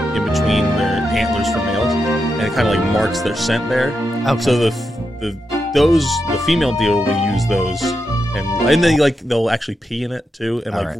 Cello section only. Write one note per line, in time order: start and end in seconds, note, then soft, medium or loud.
0.00 0.26 D#2 soft
0.28 1.02 D#2 soft
1.04 1.80 D2 medium
1.81 2.53 D#2 soft
2.57 3.34 F2 soft
3.36 4.76 A#2 soft
4.99 5.61 A#2 soft
5.77 6.39 F2 soft
6.55 7.16 A#2 soft
7.31 7.93 A#2 soft
8.08 8.69 A#2 medium
8.85 8.96 A2 medium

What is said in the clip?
in between their antlers for males, and it kind of like marks their scent there. Okay. So the the those the female deer will use those, and and then like they'll actually pee in it too, and All like right.